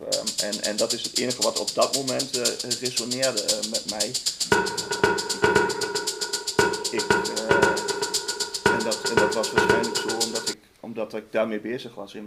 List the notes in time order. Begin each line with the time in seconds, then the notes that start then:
0.13 shaker
0.27 shaker
0.38 shaker
0.53 shaker
0.64 shaker
0.79 shaker
0.90 shaker
1.04 shaker
1.16 shaker
1.30 shaker
1.42 shaker
1.56 shaker
1.68 shaker
1.82 shaker
1.94 shaker
2.08 shaker
2.20 shaker
2.34 shaker
2.45 shaker
2.60 shaker
2.71 shaker
2.86 shaker
2.97 shaker
3.11 shaker
3.23 shaker
3.37 shaker
3.49 shaker
3.63 shaker
3.75 shaker
3.89 shaker
4.00 shaker
4.15 shaker
4.26 shaker
4.41 shaker
4.52 cross-stick, shaker
4.66 shaker
4.78 shaker
4.92 shaker
5.04 cross-stick, shaker
5.18 shaker
5.30 shaker
5.44 cross-stick, shaker
5.56 cross-stick, shaker
5.70 shaker
5.81 shaker
5.96 shaker
6.07 shaker
6.22 shaker
6.33 shaker
6.48 shaker
6.59 cross-stick, shaker
6.73 shaker
6.85 shaker
6.99 shaker
7.10 cross-stick, shaker
7.25 shaker
7.37 shaker
7.51 cross-stick, shaker
7.63 cross-stick, shaker
7.77 shaker
7.88 shaker
8.03 shaker
8.14 shaker
8.28 shaker
8.40 shaker
8.55 shaker
8.66 cross-stick, shaker
8.80 shaker
8.92 shaker
9.06 shaker
9.17 cross-stick, shaker
9.32 shaker
9.44 shaker
9.58 cross-stick, shaker
9.69 cross-stick, shaker
9.84 shaker
9.95 shaker
10.09 shaker
10.21 shaker
10.35 shaker
10.47 shaker